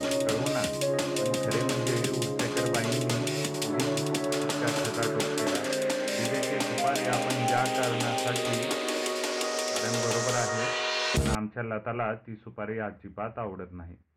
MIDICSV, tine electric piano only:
0, 0, Header, 1, 2, 480
1, 0, Start_track
1, 0, Tempo, 350877
1, 1836, Time_signature, 4, 2, 24, 8
1, 15527, End_track
2, 0, Start_track
2, 0, Title_t, "Tine electric piano"
2, 0, Program_c, 0, 4
2, 0, Note_on_c, 0, 61, 73
2, 0, Note_on_c, 0, 65, 69
2, 0, Note_on_c, 0, 68, 70
2, 0, Note_on_c, 0, 73, 69
2, 0, Note_on_c, 0, 75, 82
2, 199, Control_c, 0, 64, 127
2, 1180, Note_off_c, 0, 61, 0
2, 1197, Note_on_c, 0, 61, 78
2, 1201, Note_off_c, 0, 65, 0
2, 1211, Note_off_c, 0, 68, 0
2, 1217, Note_on_c, 0, 65, 72
2, 1221, Note_off_c, 0, 73, 0
2, 1231, Note_off_c, 0, 75, 0
2, 1238, Note_on_c, 0, 68, 73
2, 1258, Note_on_c, 0, 72, 74
2, 1279, Note_on_c, 0, 75, 87
2, 1776, Note_off_c, 0, 61, 0
2, 1792, Note_on_c, 0, 61, 93
2, 1796, Note_off_c, 0, 65, 0
2, 1807, Note_off_c, 0, 68, 0
2, 1812, Note_on_c, 0, 65, 81
2, 1817, Note_off_c, 0, 72, 0
2, 1827, Note_off_c, 0, 75, 0
2, 1834, Note_on_c, 0, 68, 83
2, 1853, Note_on_c, 0, 72, 87
2, 1874, Note_on_c, 0, 75, 101
2, 3466, Note_off_c, 0, 61, 0
2, 3476, Note_off_c, 0, 65, 0
2, 3487, Note_off_c, 0, 68, 0
2, 3493, Note_on_c, 0, 61, 86
2, 3497, Note_off_c, 0, 72, 0
2, 3503, Note_on_c, 0, 65, 83
2, 3507, Note_off_c, 0, 75, 0
2, 3515, Note_on_c, 0, 68, 80
2, 3524, Note_on_c, 0, 72, 81
2, 3535, Note_on_c, 0, 75, 97
2, 3712, Note_on_c, 0, 62, 74
2, 3717, Note_off_c, 0, 61, 0
2, 3722, Note_off_c, 0, 65, 0
2, 3728, Note_off_c, 0, 68, 0
2, 3732, Note_off_c, 0, 72, 0
2, 3733, Note_on_c, 0, 66, 71
2, 3738, Note_off_c, 0, 75, 0
2, 3754, Note_on_c, 0, 69, 73
2, 3774, Control_c, 0, 64, 0
2, 3775, Note_on_c, 0, 73, 69
2, 4004, Control_c, 0, 64, 127
2, 5022, Note_off_c, 0, 62, 0
2, 5039, Note_on_c, 0, 62, 85
2, 5040, Note_off_c, 0, 66, 0
2, 5050, Note_off_c, 0, 69, 0
2, 5059, Note_on_c, 0, 66, 76
2, 5061, Note_off_c, 0, 73, 0
2, 5080, Note_on_c, 0, 69, 73
2, 5101, Note_on_c, 0, 73, 78
2, 5121, Note_on_c, 0, 76, 90
2, 5616, Note_off_c, 0, 62, 0
2, 5633, Note_on_c, 0, 62, 92
2, 5637, Note_off_c, 0, 66, 0
2, 5648, Note_off_c, 0, 69, 0
2, 5653, Note_on_c, 0, 66, 82
2, 5658, Note_off_c, 0, 73, 0
2, 5668, Note_off_c, 0, 76, 0
2, 5674, Note_on_c, 0, 69, 82
2, 5695, Note_on_c, 0, 73, 85
2, 5716, Note_on_c, 0, 76, 99
2, 7307, Note_off_c, 0, 62, 0
2, 7317, Note_off_c, 0, 66, 0
2, 7327, Note_off_c, 0, 69, 0
2, 7336, Note_on_c, 0, 62, 89
2, 7338, Note_off_c, 0, 73, 0
2, 7346, Note_on_c, 0, 66, 80
2, 7348, Note_off_c, 0, 76, 0
2, 7357, Note_on_c, 0, 69, 80
2, 7367, Note_on_c, 0, 73, 82
2, 7377, Note_on_c, 0, 76, 102
2, 7555, Note_on_c, 0, 60, 72
2, 7558, Note_off_c, 0, 62, 0
2, 7564, Note_off_c, 0, 66, 0
2, 7569, Note_off_c, 0, 69, 0
2, 7574, Note_off_c, 0, 73, 0
2, 7576, Note_on_c, 0, 67, 67
2, 7579, Note_off_c, 0, 76, 0
2, 7597, Note_on_c, 0, 68, 67
2, 7615, Control_c, 0, 64, 0
2, 7617, Note_on_c, 0, 70, 62
2, 7638, Note_on_c, 0, 75, 76
2, 7826, Control_c, 0, 64, 127
2, 8499, Note_off_c, 0, 60, 0
2, 8516, Note_on_c, 0, 60, 76
2, 8521, Note_off_c, 0, 67, 0
2, 8538, Note_off_c, 0, 68, 0
2, 8538, Note_on_c, 0, 67, 66
2, 8548, Note_off_c, 0, 70, 0
2, 8557, Note_on_c, 0, 68, 66
2, 8559, Note_off_c, 0, 75, 0
2, 8578, Note_on_c, 0, 70, 65
2, 8599, Note_on_c, 0, 75, 79
2, 9459, Note_off_c, 0, 60, 0
2, 9475, Note_on_c, 0, 60, 72
2, 9480, Note_off_c, 0, 67, 0
2, 9496, Note_on_c, 0, 67, 66
2, 9498, Note_off_c, 0, 68, 0
2, 9509, Note_off_c, 0, 70, 0
2, 9517, Note_on_c, 0, 68, 69
2, 9519, Note_off_c, 0, 75, 0
2, 9537, Note_on_c, 0, 70, 71
2, 9558, Note_on_c, 0, 75, 84
2, 10418, Note_off_c, 0, 60, 0
2, 10434, Note_on_c, 0, 60, 80
2, 10439, Note_off_c, 0, 67, 0
2, 10455, Note_on_c, 0, 67, 71
2, 10458, Note_off_c, 0, 68, 0
2, 10468, Note_off_c, 0, 70, 0
2, 10477, Note_on_c, 0, 68, 69
2, 10478, Note_off_c, 0, 75, 0
2, 10496, Note_on_c, 0, 70, 70
2, 10517, Note_on_c, 0, 75, 87
2, 11212, Control_c, 0, 64, 0
2, 11393, Note_on_c, 0, 59, 76
2, 11397, Note_off_c, 0, 60, 0
2, 11407, Note_off_c, 0, 67, 0
2, 11414, Note_on_c, 0, 66, 73
2, 11418, Note_off_c, 0, 68, 0
2, 11428, Note_off_c, 0, 70, 0
2, 11428, Control_c, 0, 64, 127
2, 11435, Note_on_c, 0, 68, 70
2, 11438, Note_off_c, 0, 75, 0
2, 11456, Note_on_c, 0, 70, 74
2, 11475, Note_on_c, 0, 75, 82
2, 11857, Note_off_c, 0, 59, 0
2, 11874, Note_on_c, 0, 59, 82
2, 11879, Note_off_c, 0, 66, 0
2, 11895, Note_on_c, 0, 66, 71
2, 11897, Note_off_c, 0, 68, 0
2, 11907, Note_off_c, 0, 70, 0
2, 11915, Note_on_c, 0, 68, 76
2, 11917, Note_off_c, 0, 75, 0
2, 11936, Note_on_c, 0, 70, 73
2, 11957, Note_on_c, 0, 75, 90
2, 12338, Note_off_c, 0, 59, 0
2, 12354, Note_on_c, 0, 59, 81
2, 12359, Note_off_c, 0, 66, 0
2, 12375, Note_on_c, 0, 66, 77
2, 12377, Note_off_c, 0, 68, 0
2, 12387, Note_off_c, 0, 70, 0
2, 12395, Note_on_c, 0, 68, 72
2, 12398, Note_off_c, 0, 75, 0
2, 12417, Note_on_c, 0, 70, 71
2, 12437, Note_on_c, 0, 75, 88
2, 12816, Note_off_c, 0, 59, 0
2, 12832, Note_on_c, 0, 59, 82
2, 12836, Note_off_c, 0, 66, 0
2, 12852, Note_on_c, 0, 66, 77
2, 12857, Note_off_c, 0, 68, 0
2, 12868, Note_off_c, 0, 70, 0
2, 12873, Note_on_c, 0, 68, 73
2, 12878, Note_off_c, 0, 75, 0
2, 12895, Note_on_c, 0, 70, 72
2, 12915, Note_on_c, 0, 75, 93
2, 13295, Note_off_c, 0, 59, 0
2, 13312, Note_on_c, 0, 59, 82
2, 13317, Note_off_c, 0, 66, 0
2, 13333, Note_on_c, 0, 66, 77
2, 13336, Note_off_c, 0, 68, 0
2, 13347, Note_off_c, 0, 70, 0
2, 13354, Note_on_c, 0, 68, 76
2, 13357, Note_off_c, 0, 75, 0
2, 13374, Note_on_c, 0, 70, 75
2, 13395, Note_on_c, 0, 75, 94
2, 13536, Note_off_c, 0, 59, 0
2, 13553, Note_on_c, 0, 59, 77
2, 13557, Note_off_c, 0, 66, 0
2, 13574, Note_on_c, 0, 66, 76
2, 13576, Note_off_c, 0, 68, 0
2, 13587, Note_off_c, 0, 70, 0
2, 13594, Note_on_c, 0, 68, 75
2, 13597, Note_off_c, 0, 75, 0
2, 13615, Note_on_c, 0, 70, 76
2, 13635, Note_on_c, 0, 75, 91
2, 13775, Note_off_c, 0, 59, 0
2, 13792, Note_on_c, 0, 59, 86
2, 13797, Note_off_c, 0, 66, 0
2, 13814, Note_on_c, 0, 66, 76
2, 13817, Note_off_c, 0, 68, 0
2, 13827, Note_off_c, 0, 70, 0
2, 13834, Note_on_c, 0, 68, 77
2, 13837, Note_off_c, 0, 75, 0
2, 13855, Note_on_c, 0, 70, 77
2, 13876, Note_on_c, 0, 75, 93
2, 14015, Note_off_c, 0, 59, 0
2, 14032, Note_on_c, 0, 59, 77
2, 14037, Note_off_c, 0, 66, 0
2, 14053, Note_on_c, 0, 66, 76
2, 14056, Note_off_c, 0, 68, 0
2, 14067, Note_off_c, 0, 70, 0
2, 14074, Note_on_c, 0, 68, 75
2, 14078, Note_off_c, 0, 75, 0
2, 14095, Note_on_c, 0, 70, 76
2, 14114, Note_on_c, 0, 75, 92
2, 14254, Note_off_c, 0, 59, 0
2, 14271, Note_on_c, 0, 59, 86
2, 14275, Note_off_c, 0, 66, 0
2, 14291, Note_on_c, 0, 66, 75
2, 14297, Note_off_c, 0, 68, 0
2, 14307, Note_off_c, 0, 70, 0
2, 14312, Note_on_c, 0, 68, 78
2, 14317, Note_off_c, 0, 75, 0
2, 14333, Note_on_c, 0, 70, 77
2, 14353, Note_on_c, 0, 75, 94
2, 14497, Note_off_c, 0, 59, 0
2, 14513, Note_on_c, 0, 59, 82
2, 14516, Note_off_c, 0, 66, 0
2, 14532, Note_on_c, 0, 66, 74
2, 14535, Note_off_c, 0, 68, 0
2, 14546, Note_off_c, 0, 70, 0
2, 14554, Note_on_c, 0, 68, 79
2, 14556, Note_off_c, 0, 75, 0
2, 14575, Note_on_c, 0, 70, 78
2, 14595, Note_on_c, 0, 75, 96
2, 14738, Note_off_c, 0, 59, 0
2, 14755, Note_on_c, 0, 59, 86
2, 14760, Note_off_c, 0, 66, 0
2, 14776, Note_on_c, 0, 66, 75
2, 14777, Note_off_c, 0, 68, 0
2, 14787, Note_off_c, 0, 70, 0
2, 14796, Note_on_c, 0, 68, 76
2, 14797, Note_off_c, 0, 75, 0
2, 14816, Note_on_c, 0, 70, 79
2, 14837, Note_on_c, 0, 75, 97
2, 14978, Note_off_c, 0, 59, 0
2, 14994, Note_on_c, 0, 59, 81
2, 14998, Note_off_c, 0, 66, 0
2, 15015, Note_on_c, 0, 66, 75
2, 15018, Note_off_c, 0, 68, 0
2, 15027, Note_off_c, 0, 70, 0
2, 15036, Note_on_c, 0, 68, 78
2, 15038, Note_off_c, 0, 75, 0
2, 15057, Note_on_c, 0, 70, 75
2, 15078, Note_on_c, 0, 75, 91
2, 15234, Note_on_c, 0, 61, 79
2, 15237, Note_off_c, 0, 59, 0
2, 15247, Note_off_c, 0, 66, 0
2, 15256, Note_on_c, 0, 65, 72
2, 15258, Note_off_c, 0, 68, 0
2, 15268, Note_off_c, 0, 70, 0
2, 15276, Note_on_c, 0, 68, 72
2, 15278, Note_off_c, 0, 75, 0
2, 15292, Control_c, 0, 64, 0
2, 15297, Note_on_c, 0, 72, 73
2, 15317, Note_on_c, 0, 75, 87
2, 15525, Control_c, 0, 64, 127
2, 15527, Note_off_c, 0, 61, 0
2, 15527, Note_off_c, 0, 65, 0
2, 15527, Note_off_c, 0, 68, 0
2, 15527, Note_off_c, 0, 72, 0
2, 15527, Note_off_c, 0, 75, 0
2, 15527, End_track
0, 0, End_of_file